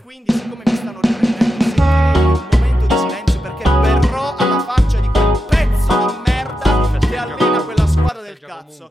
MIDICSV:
0, 0, Header, 1, 7, 480
1, 0, Start_track
1, 0, Tempo, 750094
1, 1135, Time_signature, 4, 2, 24, 8
1, 5176, End_track
2, 0, Start_track
2, 0, Title_t, "Synth stab"
2, 0, Program_c, 0, 62
2, 1375, Note_on_c, 0, 61, 94
2, 1379, Note_on_c, 0, 63, 89
2, 1380, Note_on_c, 0, 66, 85
2, 1380, Note_on_c, 0, 70, 106
2, 1505, Note_off_c, 0, 61, 0
2, 1507, Note_off_c, 0, 63, 0
2, 1508, Note_off_c, 0, 66, 0
2, 1508, Note_off_c, 0, 70, 0
2, 1857, Note_on_c, 0, 61, 90
2, 1861, Note_on_c, 0, 63, 81
2, 1862, Note_on_c, 0, 66, 83
2, 1865, Note_on_c, 0, 70, 101
2, 1986, Note_off_c, 0, 61, 0
2, 1988, Note_off_c, 0, 63, 0
2, 1989, Note_off_c, 0, 66, 0
2, 1990, Note_off_c, 0, 70, 0
2, 2335, Note_on_c, 0, 61, 91
2, 2339, Note_on_c, 0, 66, 92
2, 2341, Note_on_c, 0, 68, 80
2, 2346, Note_on_c, 0, 71, 102
2, 2452, Note_off_c, 0, 61, 0
2, 2454, Note_off_c, 0, 66, 0
2, 2458, Note_off_c, 0, 68, 0
2, 2459, Note_off_c, 0, 71, 0
2, 2459, Note_on_c, 0, 61, 76
2, 2462, Note_on_c, 0, 66, 70
2, 2466, Note_on_c, 0, 68, 69
2, 2467, Note_on_c, 0, 71, 80
2, 2584, Note_off_c, 0, 61, 0
2, 2586, Note_off_c, 0, 66, 0
2, 2587, Note_off_c, 0, 68, 0
2, 2588, Note_off_c, 0, 71, 0
2, 2814, Note_on_c, 0, 61, 91
2, 2819, Note_on_c, 0, 66, 91
2, 2820, Note_on_c, 0, 68, 83
2, 2824, Note_on_c, 0, 71, 110
2, 2945, Note_off_c, 0, 61, 0
2, 2947, Note_off_c, 0, 66, 0
2, 2948, Note_off_c, 0, 68, 0
2, 2950, Note_off_c, 0, 71, 0
2, 3295, Note_on_c, 0, 63, 97
2, 3299, Note_on_c, 0, 68, 92
2, 3300, Note_on_c, 0, 66, 86
2, 3303, Note_on_c, 0, 71, 102
2, 3425, Note_off_c, 0, 63, 0
2, 3427, Note_off_c, 0, 68, 0
2, 3428, Note_off_c, 0, 66, 0
2, 3429, Note_off_c, 0, 71, 0
2, 3771, Note_on_c, 0, 63, 84
2, 3773, Note_on_c, 0, 66, 82
2, 3778, Note_on_c, 0, 68, 76
2, 3780, Note_on_c, 0, 71, 93
2, 3904, Note_off_c, 0, 63, 0
2, 3904, Note_off_c, 0, 66, 0
2, 3907, Note_off_c, 0, 68, 0
2, 3908, Note_off_c, 0, 71, 0
2, 4256, Note_on_c, 0, 66, 86
2, 4257, Note_on_c, 0, 63, 92
2, 4258, Note_on_c, 0, 68, 89
2, 4264, Note_on_c, 0, 71, 103
2, 4386, Note_off_c, 0, 63, 0
2, 4386, Note_off_c, 0, 66, 0
2, 4387, Note_off_c, 0, 68, 0
2, 4390, Note_off_c, 0, 71, 0
2, 4736, Note_on_c, 0, 63, 89
2, 4738, Note_on_c, 0, 66, 83
2, 4742, Note_on_c, 0, 68, 90
2, 4744, Note_on_c, 0, 71, 106
2, 4866, Note_off_c, 0, 63, 0
2, 4867, Note_off_c, 0, 66, 0
2, 4869, Note_off_c, 0, 68, 0
2, 4870, Note_off_c, 0, 71, 0
2, 5176, End_track
3, 0, Start_track
3, 0, Title_t, "Trombone"
3, 0, Program_c, 1, 57
3, 1144, Note_on_c, 1, 61, 103
3, 1480, Note_off_c, 1, 61, 0
3, 5176, End_track
4, 0, Start_track
4, 0, Title_t, "Clean electric guitar"
4, 0, Program_c, 2, 27
4, 1376, Note_on_c, 2, 54, 78
4, 1380, Note_on_c, 2, 58, 84
4, 1383, Note_on_c, 2, 61, 87
4, 1388, Note_on_c, 2, 66, 91
4, 1474, Note_off_c, 2, 54, 0
4, 1476, Note_off_c, 2, 58, 0
4, 1478, Note_off_c, 2, 61, 0
4, 1480, Note_off_c, 2, 66, 0
4, 1856, Note_on_c, 2, 54, 65
4, 1859, Note_on_c, 2, 58, 76
4, 1862, Note_on_c, 2, 61, 76
4, 1865, Note_on_c, 2, 66, 77
4, 1954, Note_off_c, 2, 54, 0
4, 1956, Note_off_c, 2, 58, 0
4, 1957, Note_off_c, 2, 61, 0
4, 1959, Note_off_c, 2, 66, 0
4, 2337, Note_on_c, 2, 54, 78
4, 2341, Note_on_c, 2, 59, 73
4, 2342, Note_on_c, 2, 61, 81
4, 2347, Note_on_c, 2, 68, 76
4, 2435, Note_off_c, 2, 54, 0
4, 2436, Note_off_c, 2, 59, 0
4, 2437, Note_off_c, 2, 61, 0
4, 2440, Note_off_c, 2, 68, 0
4, 2454, Note_on_c, 2, 68, 68
4, 2458, Note_on_c, 2, 61, 64
4, 2461, Note_on_c, 2, 59, 56
4, 2466, Note_on_c, 2, 54, 57
4, 2530, Note_off_c, 2, 68, 0
4, 2532, Note_off_c, 2, 61, 0
4, 2534, Note_off_c, 2, 59, 0
4, 2536, Note_off_c, 2, 54, 0
4, 2815, Note_on_c, 2, 54, 72
4, 2820, Note_on_c, 2, 59, 88
4, 2821, Note_on_c, 2, 61, 87
4, 2826, Note_on_c, 2, 68, 87
4, 2914, Note_off_c, 2, 54, 0
4, 2916, Note_off_c, 2, 59, 0
4, 2917, Note_off_c, 2, 61, 0
4, 2919, Note_off_c, 2, 68, 0
4, 3297, Note_on_c, 2, 54, 86
4, 3301, Note_on_c, 2, 59, 86
4, 3302, Note_on_c, 2, 63, 94
4, 3308, Note_on_c, 2, 68, 94
4, 3395, Note_off_c, 2, 54, 0
4, 3397, Note_off_c, 2, 59, 0
4, 3397, Note_off_c, 2, 63, 0
4, 3400, Note_off_c, 2, 68, 0
4, 3778, Note_on_c, 2, 54, 72
4, 3781, Note_on_c, 2, 59, 65
4, 3785, Note_on_c, 2, 63, 74
4, 3789, Note_on_c, 2, 68, 73
4, 3875, Note_off_c, 2, 54, 0
4, 3877, Note_off_c, 2, 59, 0
4, 3879, Note_off_c, 2, 63, 0
4, 3881, Note_off_c, 2, 68, 0
4, 4259, Note_on_c, 2, 54, 81
4, 4263, Note_on_c, 2, 59, 76
4, 4265, Note_on_c, 2, 63, 80
4, 4269, Note_on_c, 2, 68, 82
4, 4356, Note_off_c, 2, 54, 0
4, 4358, Note_off_c, 2, 59, 0
4, 4359, Note_off_c, 2, 63, 0
4, 4361, Note_off_c, 2, 68, 0
4, 4738, Note_on_c, 2, 54, 87
4, 4739, Note_on_c, 2, 59, 90
4, 4744, Note_on_c, 2, 63, 90
4, 4747, Note_on_c, 2, 68, 95
4, 4835, Note_off_c, 2, 54, 0
4, 4836, Note_off_c, 2, 59, 0
4, 4839, Note_off_c, 2, 63, 0
4, 4840, Note_off_c, 2, 68, 0
4, 5176, End_track
5, 0, Start_track
5, 0, Title_t, "Fingered electric bass"
5, 0, Program_c, 3, 33
5, 1140, Note_on_c, 3, 39, 98
5, 1366, Note_off_c, 3, 39, 0
5, 1381, Note_on_c, 3, 39, 93
5, 1495, Note_off_c, 3, 39, 0
5, 1619, Note_on_c, 3, 35, 90
5, 1846, Note_off_c, 3, 35, 0
5, 2345, Note_on_c, 3, 37, 96
5, 2569, Note_off_c, 3, 37, 0
5, 3060, Note_on_c, 3, 32, 89
5, 3287, Note_off_c, 3, 32, 0
5, 3299, Note_on_c, 3, 32, 86
5, 3414, Note_off_c, 3, 32, 0
5, 3538, Note_on_c, 3, 30, 94
5, 3766, Note_off_c, 3, 30, 0
5, 4260, Note_on_c, 3, 32, 90
5, 4487, Note_off_c, 3, 32, 0
5, 4980, Note_on_c, 3, 39, 103
5, 5176, Note_off_c, 3, 39, 0
5, 5176, End_track
6, 0, Start_track
6, 0, Title_t, "Muted clean electric guitar strokes"
6, 4863, Note_on_c, 9, 29, 40
6, 4927, Note_off_c, 9, 29, 0
6, 5176, End_track
7, 0, Start_track
7, 0, Title_t, "Drums"
7, 185, Note_on_c, 9, 38, 54
7, 249, Note_off_c, 9, 38, 0
7, 426, Note_on_c, 9, 38, 66
7, 490, Note_off_c, 9, 38, 0
7, 664, Note_on_c, 9, 38, 83
7, 728, Note_off_c, 9, 38, 0
7, 787, Note_on_c, 9, 38, 80
7, 851, Note_off_c, 9, 38, 0
7, 903, Note_on_c, 9, 38, 98
7, 967, Note_off_c, 9, 38, 0
7, 1028, Note_on_c, 9, 38, 89
7, 1092, Note_off_c, 9, 38, 0
7, 1137, Note_on_c, 9, 49, 79
7, 1138, Note_on_c, 9, 36, 90
7, 1201, Note_off_c, 9, 49, 0
7, 1202, Note_off_c, 9, 36, 0
7, 1375, Note_on_c, 9, 42, 79
7, 1439, Note_off_c, 9, 42, 0
7, 1503, Note_on_c, 9, 42, 48
7, 1567, Note_off_c, 9, 42, 0
7, 1613, Note_on_c, 9, 42, 99
7, 1617, Note_on_c, 9, 36, 107
7, 1622, Note_on_c, 9, 37, 108
7, 1677, Note_off_c, 9, 42, 0
7, 1681, Note_off_c, 9, 36, 0
7, 1686, Note_off_c, 9, 37, 0
7, 1858, Note_on_c, 9, 42, 67
7, 1922, Note_off_c, 9, 42, 0
7, 1979, Note_on_c, 9, 42, 54
7, 2043, Note_off_c, 9, 42, 0
7, 2096, Note_on_c, 9, 36, 117
7, 2096, Note_on_c, 9, 42, 96
7, 2160, Note_off_c, 9, 36, 0
7, 2160, Note_off_c, 9, 42, 0
7, 2341, Note_on_c, 9, 42, 79
7, 2405, Note_off_c, 9, 42, 0
7, 2458, Note_on_c, 9, 42, 51
7, 2522, Note_off_c, 9, 42, 0
7, 2575, Note_on_c, 9, 42, 80
7, 2578, Note_on_c, 9, 36, 103
7, 2584, Note_on_c, 9, 37, 108
7, 2639, Note_off_c, 9, 42, 0
7, 2642, Note_off_c, 9, 36, 0
7, 2648, Note_off_c, 9, 37, 0
7, 2817, Note_on_c, 9, 42, 57
7, 2881, Note_off_c, 9, 42, 0
7, 2939, Note_on_c, 9, 42, 43
7, 3003, Note_off_c, 9, 42, 0
7, 3057, Note_on_c, 9, 36, 96
7, 3058, Note_on_c, 9, 42, 88
7, 3121, Note_off_c, 9, 36, 0
7, 3122, Note_off_c, 9, 42, 0
7, 3296, Note_on_c, 9, 42, 80
7, 3360, Note_off_c, 9, 42, 0
7, 3421, Note_on_c, 9, 42, 49
7, 3485, Note_off_c, 9, 42, 0
7, 3532, Note_on_c, 9, 42, 101
7, 3535, Note_on_c, 9, 36, 106
7, 3542, Note_on_c, 9, 37, 105
7, 3596, Note_off_c, 9, 42, 0
7, 3599, Note_off_c, 9, 36, 0
7, 3606, Note_off_c, 9, 37, 0
7, 3778, Note_on_c, 9, 42, 68
7, 3842, Note_off_c, 9, 42, 0
7, 3894, Note_on_c, 9, 42, 52
7, 3958, Note_off_c, 9, 42, 0
7, 4011, Note_on_c, 9, 42, 95
7, 4015, Note_on_c, 9, 36, 111
7, 4075, Note_off_c, 9, 42, 0
7, 4079, Note_off_c, 9, 36, 0
7, 4256, Note_on_c, 9, 42, 79
7, 4320, Note_off_c, 9, 42, 0
7, 4375, Note_on_c, 9, 42, 52
7, 4439, Note_off_c, 9, 42, 0
7, 4490, Note_on_c, 9, 42, 80
7, 4498, Note_on_c, 9, 36, 106
7, 4499, Note_on_c, 9, 37, 104
7, 4554, Note_off_c, 9, 42, 0
7, 4562, Note_off_c, 9, 36, 0
7, 4563, Note_off_c, 9, 37, 0
7, 4737, Note_on_c, 9, 42, 54
7, 4801, Note_off_c, 9, 42, 0
7, 4857, Note_on_c, 9, 42, 44
7, 4921, Note_off_c, 9, 42, 0
7, 4974, Note_on_c, 9, 42, 84
7, 4978, Note_on_c, 9, 36, 93
7, 5038, Note_off_c, 9, 42, 0
7, 5042, Note_off_c, 9, 36, 0
7, 5176, End_track
0, 0, End_of_file